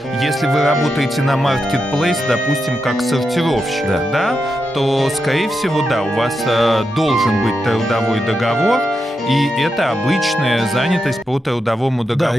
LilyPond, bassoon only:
\new Staff \with { instrumentName = "Bassoon" } { \clef bass \time 4/4 \key c \minor \tempo 4 = 85 c4 bes,4 g,4 c4 | b,4 d4 c4 d4 | ees4 bes,8 r8 g,4 bes,4 | d4 bes,4 ees4 g4 | }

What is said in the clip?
Если вы работаете на marketplace, допустим, как сортировщик, да, да то, скорее всего, да, у вас э, должен быть трудовой договор, и это обычная занятость по трудовому договору.